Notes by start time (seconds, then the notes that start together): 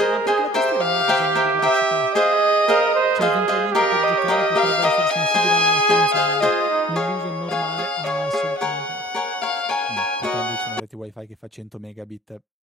0.00 G#4 A#4 C5 D#5 G#5
0.27 G#4 C5 D#5 G#5
0.52 G4 A#4 C5 E5 G5
0.81 F5
1.08 A#4 C5 E5 G5
1.35 A#4 C5 E5 G5
1.61 A#4 C5 E5 G5
2.15 G#4 C5 D#5 F5
2.68 G#4 A#4 C5 D#5 F5
2.95 C5
3.20 G#4 C5 D#5 F5
3.48 G#4 C5 D#5 F5
3.72 G4 A#4 D#5 F5
4.03 D#5
4.18 C#5
4.28 G4 A#4 D#5 F5
4.55 G4 A#4 D#5 F5
4.82 G4 A#4 D#5 F5
5.10 G#5
5.32 G#4 C5 D#5 G#5
5.89 G#4 C5 D#5 G#5
6.14 G#4 C5 D#5 F5 G#5
6.40 F4 G#4 C5 D#5 G#5
6.70 D#4
6.96 G#4 C#5 F5 G#5
7.49 G#4 C#5 F5 G#5
7.78 G#4 C#5 F5 G#5
8.04 G#4 C#5 F5 G#5
8.33 G#4 C#5 F5 G#5
8.60 A#4 C#5 F#5 G#5
9.15 A#4 C#5 F#5 G#5
9.42 A#4 C#5 F5 F#5 G#5
9.69 A#4 C#5 F#5 G#5
9.96 A#4 C#5 F#5 G#5
10.23 F#4 A#4 C#5 D#5 F#5